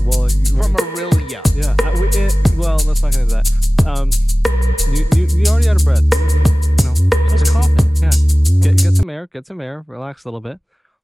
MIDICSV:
0, 0, Header, 1, 3, 480
1, 0, Start_track
1, 0, Tempo, 666667
1, 1766, Time_signature, 4, 2, 24, 8
1, 6502, End_track
2, 0, Start_track
2, 0, Title_t, "Sub bass"
2, 0, Program_c, 0, 38
2, 0, Note_on_c, 0, 31, 91
2, 527, Note_off_c, 0, 31, 0
2, 1045, Note_on_c, 0, 31, 96
2, 2004, Note_on_c, 0, 26, 91
2, 2015, Note_off_c, 0, 31, 0
2, 3201, Note_off_c, 0, 26, 0
2, 3205, Note_on_c, 0, 35, 87
2, 3397, Note_off_c, 0, 35, 0
2, 3444, Note_on_c, 0, 26, 94
2, 3637, Note_off_c, 0, 26, 0
2, 3687, Note_on_c, 0, 38, 97
2, 5005, Note_on_c, 0, 42, 105
2, 5016, Note_off_c, 0, 38, 0
2, 5101, Note_off_c, 0, 42, 0
2, 5125, Note_on_c, 0, 38, 95
2, 6083, Note_on_c, 0, 42, 81
2, 6094, Note_off_c, 0, 38, 0
2, 6502, Note_off_c, 0, 42, 0
2, 6502, End_track
3, 0, Start_track
3, 0, Title_t, "Drums"
3, 89, Note_on_c, 9, 82, 74
3, 161, Note_off_c, 9, 82, 0
3, 209, Note_on_c, 9, 82, 35
3, 281, Note_off_c, 9, 82, 0
3, 327, Note_on_c, 9, 82, 43
3, 399, Note_off_c, 9, 82, 0
3, 450, Note_on_c, 9, 82, 21
3, 522, Note_off_c, 9, 82, 0
3, 565, Note_on_c, 9, 37, 75
3, 567, Note_on_c, 9, 82, 81
3, 637, Note_off_c, 9, 37, 0
3, 639, Note_off_c, 9, 82, 0
3, 689, Note_on_c, 9, 82, 30
3, 761, Note_off_c, 9, 82, 0
3, 805, Note_on_c, 9, 36, 118
3, 808, Note_on_c, 9, 82, 44
3, 877, Note_off_c, 9, 36, 0
3, 880, Note_off_c, 9, 82, 0
3, 930, Note_on_c, 9, 82, 20
3, 1002, Note_off_c, 9, 82, 0
3, 1045, Note_on_c, 9, 36, 92
3, 1048, Note_on_c, 9, 82, 76
3, 1117, Note_off_c, 9, 36, 0
3, 1120, Note_off_c, 9, 82, 0
3, 1170, Note_on_c, 9, 82, 36
3, 1242, Note_off_c, 9, 82, 0
3, 1288, Note_on_c, 9, 37, 76
3, 1290, Note_on_c, 9, 82, 42
3, 1360, Note_off_c, 9, 37, 0
3, 1362, Note_off_c, 9, 82, 0
3, 1410, Note_on_c, 9, 82, 21
3, 1482, Note_off_c, 9, 82, 0
3, 1530, Note_on_c, 9, 82, 72
3, 1602, Note_off_c, 9, 82, 0
3, 1651, Note_on_c, 9, 82, 36
3, 1723, Note_off_c, 9, 82, 0
3, 1766, Note_on_c, 9, 36, 116
3, 1770, Note_on_c, 9, 82, 41
3, 1838, Note_off_c, 9, 36, 0
3, 1842, Note_off_c, 9, 82, 0
3, 1889, Note_on_c, 9, 82, 21
3, 1961, Note_off_c, 9, 82, 0
3, 2009, Note_on_c, 9, 82, 69
3, 2081, Note_off_c, 9, 82, 0
3, 2130, Note_on_c, 9, 82, 32
3, 2202, Note_off_c, 9, 82, 0
3, 2250, Note_on_c, 9, 82, 43
3, 2322, Note_off_c, 9, 82, 0
3, 2371, Note_on_c, 9, 82, 20
3, 2443, Note_off_c, 9, 82, 0
3, 2488, Note_on_c, 9, 82, 72
3, 2560, Note_off_c, 9, 82, 0
3, 2609, Note_on_c, 9, 82, 31
3, 2681, Note_off_c, 9, 82, 0
3, 2726, Note_on_c, 9, 36, 118
3, 2729, Note_on_c, 9, 82, 44
3, 2798, Note_off_c, 9, 36, 0
3, 2801, Note_off_c, 9, 82, 0
3, 2849, Note_on_c, 9, 82, 21
3, 2921, Note_off_c, 9, 82, 0
3, 2968, Note_on_c, 9, 82, 77
3, 3040, Note_off_c, 9, 82, 0
3, 3088, Note_on_c, 9, 82, 34
3, 3160, Note_off_c, 9, 82, 0
3, 3205, Note_on_c, 9, 37, 67
3, 3207, Note_on_c, 9, 82, 43
3, 3277, Note_off_c, 9, 37, 0
3, 3279, Note_off_c, 9, 82, 0
3, 3328, Note_on_c, 9, 82, 21
3, 3400, Note_off_c, 9, 82, 0
3, 3448, Note_on_c, 9, 82, 75
3, 3520, Note_off_c, 9, 82, 0
3, 3568, Note_on_c, 9, 82, 35
3, 3640, Note_off_c, 9, 82, 0
3, 3686, Note_on_c, 9, 36, 103
3, 3687, Note_on_c, 9, 82, 38
3, 3758, Note_off_c, 9, 36, 0
3, 3759, Note_off_c, 9, 82, 0
3, 3809, Note_on_c, 9, 82, 21
3, 3881, Note_off_c, 9, 82, 0
3, 3926, Note_on_c, 9, 46, 77
3, 3929, Note_on_c, 9, 82, 68
3, 3998, Note_off_c, 9, 46, 0
3, 4001, Note_off_c, 9, 82, 0
3, 4049, Note_on_c, 9, 82, 33
3, 4121, Note_off_c, 9, 82, 0
3, 4168, Note_on_c, 9, 82, 42
3, 4240, Note_off_c, 9, 82, 0
3, 4289, Note_on_c, 9, 82, 20
3, 4361, Note_off_c, 9, 82, 0
3, 4407, Note_on_c, 9, 37, 68
3, 4407, Note_on_c, 9, 46, 78
3, 4409, Note_on_c, 9, 82, 78
3, 4479, Note_off_c, 9, 37, 0
3, 4479, Note_off_c, 9, 46, 0
3, 4481, Note_off_c, 9, 82, 0
3, 4530, Note_on_c, 9, 82, 32
3, 4602, Note_off_c, 9, 82, 0
3, 4646, Note_on_c, 9, 36, 112
3, 4650, Note_on_c, 9, 82, 43
3, 4718, Note_off_c, 9, 36, 0
3, 4722, Note_off_c, 9, 82, 0
3, 4770, Note_on_c, 9, 82, 20
3, 4842, Note_off_c, 9, 82, 0
3, 4885, Note_on_c, 9, 46, 78
3, 4887, Note_on_c, 9, 36, 92
3, 4888, Note_on_c, 9, 82, 70
3, 4957, Note_off_c, 9, 46, 0
3, 4959, Note_off_c, 9, 36, 0
3, 4960, Note_off_c, 9, 82, 0
3, 5009, Note_on_c, 9, 82, 33
3, 5081, Note_off_c, 9, 82, 0
3, 5125, Note_on_c, 9, 37, 72
3, 5128, Note_on_c, 9, 82, 41
3, 5197, Note_off_c, 9, 37, 0
3, 5200, Note_off_c, 9, 82, 0
3, 5249, Note_on_c, 9, 82, 20
3, 5321, Note_off_c, 9, 82, 0
3, 5366, Note_on_c, 9, 46, 77
3, 5368, Note_on_c, 9, 82, 71
3, 5438, Note_off_c, 9, 46, 0
3, 5440, Note_off_c, 9, 82, 0
3, 5489, Note_on_c, 9, 82, 33
3, 5561, Note_off_c, 9, 82, 0
3, 5607, Note_on_c, 9, 36, 101
3, 5609, Note_on_c, 9, 82, 40
3, 5679, Note_off_c, 9, 36, 0
3, 5681, Note_off_c, 9, 82, 0
3, 5729, Note_on_c, 9, 82, 20
3, 5801, Note_off_c, 9, 82, 0
3, 5846, Note_on_c, 9, 46, 84
3, 5848, Note_on_c, 9, 82, 69
3, 5918, Note_off_c, 9, 46, 0
3, 5920, Note_off_c, 9, 82, 0
3, 5970, Note_on_c, 9, 82, 31
3, 6042, Note_off_c, 9, 82, 0
3, 6087, Note_on_c, 9, 82, 40
3, 6159, Note_off_c, 9, 82, 0
3, 6209, Note_on_c, 9, 82, 20
3, 6281, Note_off_c, 9, 82, 0
3, 6324, Note_on_c, 9, 46, 79
3, 6326, Note_on_c, 9, 82, 72
3, 6396, Note_off_c, 9, 46, 0
3, 6398, Note_off_c, 9, 82, 0
3, 6447, Note_on_c, 9, 82, 31
3, 6502, Note_off_c, 9, 82, 0
3, 6502, End_track
0, 0, End_of_file